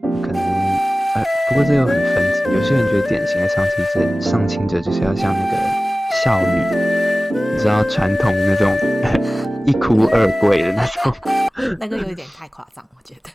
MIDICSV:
0, 0, Header, 1, 3, 480
1, 0, Start_track
1, 0, Tempo, 606673
1, 13, Time_signature, 4, 2, 24, 8
1, 9085, End_track
2, 0, Start_track
2, 0, Title_t, "Flute"
2, 0, Program_c, 0, 73
2, 273, Note_on_c, 0, 79, 105
2, 991, Note_on_c, 0, 76, 94
2, 1002, Note_off_c, 0, 79, 0
2, 1464, Note_off_c, 0, 76, 0
2, 1471, Note_on_c, 0, 74, 94
2, 1939, Note_on_c, 0, 72, 88
2, 1951, Note_off_c, 0, 74, 0
2, 2418, Note_on_c, 0, 74, 92
2, 2430, Note_off_c, 0, 72, 0
2, 3618, Note_off_c, 0, 74, 0
2, 4105, Note_on_c, 0, 79, 101
2, 4838, Note_on_c, 0, 76, 95
2, 4850, Note_off_c, 0, 79, 0
2, 5325, Note_on_c, 0, 74, 96
2, 5336, Note_off_c, 0, 76, 0
2, 5792, Note_off_c, 0, 74, 0
2, 5807, Note_on_c, 0, 72, 85
2, 6291, Note_on_c, 0, 74, 89
2, 6302, Note_off_c, 0, 72, 0
2, 7474, Note_off_c, 0, 74, 0
2, 7947, Note_on_c, 0, 76, 87
2, 8630, Note_off_c, 0, 76, 0
2, 8675, Note_on_c, 0, 77, 86
2, 8727, Note_off_c, 0, 77, 0
2, 8914, Note_on_c, 0, 79, 102
2, 9085, Note_off_c, 0, 79, 0
2, 9085, End_track
3, 0, Start_track
3, 0, Title_t, "Grand piano"
3, 0, Program_c, 1, 0
3, 22, Note_on_c, 1, 58, 68
3, 23, Note_on_c, 1, 60, 67
3, 26, Note_on_c, 1, 53, 77
3, 27, Note_on_c, 1, 62, 70
3, 27, Note_on_c, 1, 67, 87
3, 779, Note_off_c, 1, 58, 0
3, 779, Note_off_c, 1, 60, 0
3, 781, Note_off_c, 1, 53, 0
3, 781, Note_off_c, 1, 62, 0
3, 782, Note_off_c, 1, 67, 0
3, 1222, Note_on_c, 1, 58, 55
3, 1223, Note_on_c, 1, 62, 57
3, 1224, Note_on_c, 1, 60, 57
3, 1224, Note_on_c, 1, 70, 69
3, 1225, Note_on_c, 1, 53, 63
3, 1410, Note_off_c, 1, 58, 0
3, 1411, Note_off_c, 1, 53, 0
3, 1411, Note_off_c, 1, 60, 0
3, 1411, Note_off_c, 1, 62, 0
3, 1411, Note_off_c, 1, 70, 0
3, 1458, Note_on_c, 1, 53, 68
3, 1459, Note_on_c, 1, 58, 63
3, 1463, Note_on_c, 1, 60, 62
3, 1463, Note_on_c, 1, 67, 75
3, 1466, Note_on_c, 1, 62, 65
3, 1839, Note_off_c, 1, 53, 0
3, 1839, Note_off_c, 1, 58, 0
3, 1842, Note_off_c, 1, 60, 0
3, 1842, Note_off_c, 1, 67, 0
3, 1843, Note_off_c, 1, 62, 0
3, 1940, Note_on_c, 1, 53, 60
3, 1941, Note_on_c, 1, 69, 70
3, 1942, Note_on_c, 1, 43, 64
3, 1942, Note_on_c, 1, 60, 57
3, 1943, Note_on_c, 1, 58, 64
3, 1943, Note_on_c, 1, 62, 60
3, 2699, Note_off_c, 1, 53, 0
3, 2699, Note_off_c, 1, 69, 0
3, 2700, Note_off_c, 1, 43, 0
3, 2700, Note_off_c, 1, 60, 0
3, 2700, Note_off_c, 1, 62, 0
3, 2701, Note_off_c, 1, 58, 0
3, 3130, Note_on_c, 1, 53, 70
3, 3130, Note_on_c, 1, 58, 72
3, 3131, Note_on_c, 1, 60, 68
3, 3132, Note_on_c, 1, 43, 77
3, 3133, Note_on_c, 1, 62, 68
3, 3134, Note_on_c, 1, 64, 83
3, 3134, Note_on_c, 1, 74, 66
3, 3325, Note_off_c, 1, 53, 0
3, 3325, Note_off_c, 1, 58, 0
3, 3325, Note_off_c, 1, 60, 0
3, 3326, Note_off_c, 1, 43, 0
3, 3326, Note_off_c, 1, 62, 0
3, 3327, Note_off_c, 1, 64, 0
3, 3359, Note_off_c, 1, 74, 0
3, 3366, Note_on_c, 1, 69, 90
3, 3367, Note_on_c, 1, 58, 76
3, 3367, Note_on_c, 1, 62, 78
3, 3369, Note_on_c, 1, 43, 89
3, 3369, Note_on_c, 1, 53, 80
3, 3370, Note_on_c, 1, 60, 75
3, 3372, Note_on_c, 1, 77, 68
3, 3485, Note_off_c, 1, 77, 0
3, 3497, Note_on_c, 1, 77, 66
3, 3608, Note_off_c, 1, 77, 0
3, 3610, Note_on_c, 1, 81, 64
3, 3754, Note_off_c, 1, 58, 0
3, 3754, Note_off_c, 1, 62, 0
3, 3754, Note_off_c, 1, 69, 0
3, 3755, Note_off_c, 1, 43, 0
3, 3755, Note_off_c, 1, 53, 0
3, 3756, Note_off_c, 1, 60, 0
3, 3837, Note_off_c, 1, 81, 0
3, 3846, Note_on_c, 1, 57, 73
3, 3847, Note_on_c, 1, 53, 80
3, 3847, Note_on_c, 1, 67, 86
3, 3848, Note_on_c, 1, 60, 71
3, 3848, Note_on_c, 1, 64, 76
3, 4612, Note_off_c, 1, 57, 0
3, 4613, Note_off_c, 1, 53, 0
3, 4613, Note_off_c, 1, 60, 0
3, 4613, Note_off_c, 1, 64, 0
3, 4613, Note_off_c, 1, 67, 0
3, 5067, Note_on_c, 1, 53, 62
3, 5068, Note_on_c, 1, 57, 59
3, 5068, Note_on_c, 1, 60, 59
3, 5073, Note_on_c, 1, 64, 58
3, 5074, Note_on_c, 1, 69, 68
3, 5254, Note_off_c, 1, 53, 0
3, 5254, Note_off_c, 1, 57, 0
3, 5254, Note_off_c, 1, 60, 0
3, 5256, Note_off_c, 1, 64, 0
3, 5257, Note_off_c, 1, 69, 0
3, 5303, Note_on_c, 1, 53, 71
3, 5306, Note_on_c, 1, 57, 63
3, 5306, Note_on_c, 1, 60, 66
3, 5306, Note_on_c, 1, 64, 64
3, 5308, Note_on_c, 1, 67, 76
3, 5682, Note_off_c, 1, 53, 0
3, 5684, Note_off_c, 1, 57, 0
3, 5684, Note_off_c, 1, 60, 0
3, 5684, Note_off_c, 1, 64, 0
3, 5685, Note_off_c, 1, 67, 0
3, 5773, Note_on_c, 1, 55, 57
3, 5774, Note_on_c, 1, 58, 59
3, 5776, Note_on_c, 1, 48, 68
3, 5778, Note_on_c, 1, 64, 60
3, 5779, Note_on_c, 1, 62, 63
3, 5782, Note_on_c, 1, 69, 73
3, 6535, Note_off_c, 1, 55, 0
3, 6536, Note_off_c, 1, 58, 0
3, 6537, Note_off_c, 1, 48, 0
3, 6538, Note_off_c, 1, 62, 0
3, 6538, Note_off_c, 1, 64, 0
3, 6540, Note_off_c, 1, 69, 0
3, 6974, Note_on_c, 1, 55, 69
3, 6974, Note_on_c, 1, 58, 67
3, 6977, Note_on_c, 1, 48, 78
3, 6977, Note_on_c, 1, 69, 81
3, 6978, Note_on_c, 1, 62, 68
3, 6978, Note_on_c, 1, 64, 69
3, 7167, Note_off_c, 1, 55, 0
3, 7167, Note_off_c, 1, 58, 0
3, 7168, Note_off_c, 1, 48, 0
3, 7168, Note_off_c, 1, 64, 0
3, 7168, Note_off_c, 1, 69, 0
3, 7169, Note_off_c, 1, 62, 0
3, 7218, Note_on_c, 1, 48, 82
3, 7218, Note_on_c, 1, 55, 74
3, 7218, Note_on_c, 1, 58, 74
3, 7219, Note_on_c, 1, 62, 74
3, 7221, Note_on_c, 1, 64, 76
3, 7221, Note_on_c, 1, 76, 64
3, 7222, Note_on_c, 1, 69, 86
3, 7443, Note_off_c, 1, 76, 0
3, 7462, Note_on_c, 1, 79, 60
3, 7599, Note_off_c, 1, 48, 0
3, 7599, Note_off_c, 1, 55, 0
3, 7599, Note_off_c, 1, 58, 0
3, 7600, Note_off_c, 1, 62, 0
3, 7601, Note_off_c, 1, 64, 0
3, 7601, Note_off_c, 1, 69, 0
3, 7683, Note_off_c, 1, 79, 0
3, 7703, Note_on_c, 1, 55, 77
3, 7703, Note_on_c, 1, 60, 72
3, 7704, Note_on_c, 1, 62, 71
3, 7704, Note_on_c, 1, 70, 89
3, 7705, Note_on_c, 1, 65, 72
3, 8460, Note_off_c, 1, 55, 0
3, 8460, Note_off_c, 1, 60, 0
3, 8460, Note_off_c, 1, 62, 0
3, 8460, Note_off_c, 1, 70, 0
3, 8461, Note_off_c, 1, 65, 0
3, 8898, Note_on_c, 1, 55, 59
3, 8902, Note_on_c, 1, 60, 53
3, 8903, Note_on_c, 1, 69, 69
3, 8904, Note_on_c, 1, 62, 55
3, 8905, Note_on_c, 1, 65, 56
3, 9085, Note_off_c, 1, 55, 0
3, 9085, Note_off_c, 1, 60, 0
3, 9085, Note_off_c, 1, 62, 0
3, 9085, Note_off_c, 1, 65, 0
3, 9085, Note_off_c, 1, 69, 0
3, 9085, End_track
0, 0, End_of_file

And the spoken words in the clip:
可能呃，不过这又很分级，有些人觉得典型的丧亲者，丧亲者就是要像那个孝女。你知道传统那种一哭二跪的那种，那个有点太夸张，我觉得。